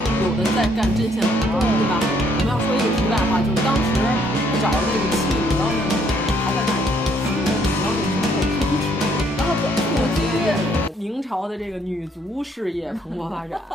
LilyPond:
<<
  \new Staff \with { instrumentName = "Lead electric guitar" } { \time 4/4 \key d \major \tempo 4 = 154 <a a'>2.~ <a a'>8 <a a'>8~ | <a a'>8 <cis' cis''>8 <d' d''>4 <cis' cis''>4 <b b'>4 | <a a'>2~ <a a'>8 <cis' cis''>4 <a a'>8 | <d' d''>8 <fis fis'>4 <e e'>4 <d' d''>4 <c' c''>8~ |
<c' c''>4 r4. <d' d''>4. | <e e'>8 <fis fis'>8 <e e'>8 <d' d''>8 <cis' cis''>8 <b b'>4 <d' d''>8 | <cis' cis''>2 <e e'>8 <cis' cis''>4. | }
  \new Staff \with { instrumentName = "Overdriven electric guitar" } { \clef bass \time 4/4 \key d \major r1 | <d, a, d>4 <fis, cis fis>8 <d, a, d>8 <d, a,>8 <a, e a>4. | <fis, cis fis>8 <d, a,>8 <d, a, d>8 <e, b, e>8 <c g c'>8 <b, fis b>8 <d a d'>4 | r1 |
r1 | r1 | r1 | }
  \new Staff \with { instrumentName = "Distorted electric guitar" } { \clef bass \time 4/4 \key d \major <fis, cis fis>8 <d, a,>8 <d, a, d>8 r8 <d, a,>8 r8 <a, e a>8 <d, a,>8 | <d, a, d>4 <fis, cis fis>8 <d, a, d>8 <d, a,>8 <a, e a>4. | <fis, cis fis>8 <d, a,>8 <d, a, d>8 <e, b, e>8 <c g c'>8 <b, fis b>8 <d a d'>4 | <d, a, d>2.~ <d, a, d>8 <d, a, d>8 |
<c g c'>2.~ <c g c'>8 <g, d g>8~ | <g, d g>2. <g, d g>8 r8 | <a, e a>2.~ <a, e a>8 <a, e a>8 | }
  \new Staff \with { instrumentName = "Picked electric bass" } { \clef bass \time 4/4 \key d \major fis,,8 d,,8 d,,8 r8 d,,8 r8 a,,8 d,,8 | d,,4 fis,,8 d,,8 d,,8 a,,4. | fis,,8 d,,8 d,,8 e,,8 c,8 b,,8 d,4 | d,,4 d,,8 d,,8 d,,8 d,,8 d,,8 a,,8 |
c,4 c,8 c,8 c,8 c,8 fis,,8 g,,8 | g,,4 g,,8 g,,8 g,,8 g,,8 g,,8 d,8 | a,,4 a,,8 a,,8 a,,8 a,,8 a,,8 e,8 | }
  \new DrumStaff \with { instrumentName = "Drums" } \drummode { \time 4/4 <cymc bd>4 <cymc sn>8 bd8 <cymc bd>4 <cymc sn>8 bd8 | <cymc bd>4 <cymc sn>8 bd8 <cymc bd>4 <cymc sn>8 bd8 | <cymc bd>4 <cymc sn>8 bd8 <cymc bd>4 sn8 sn8 | <cymc bd>8 cymc8 <cymc sn>8 <cymc bd>8 <cymc bd>8 cymc8 <cymc sn>8 <cymc bd>8 |
<cymc bd>8 cymc8 <cymc sn>8 <cymc bd>8 <cymc bd>8 cymc8 <cymc sn>8 <cymc bd>8 | cymc8 cymc8 <cymc sn>8 <cymc bd>8 <cymc bd>8 cymc8 <cymc sn>8 <cymc bd>8 | <cymc bd>8 cymc8 <cymc sn>8 <cymc bd>8 <cymc bd>8 cymc8 sn8 tomfh8 | }
>>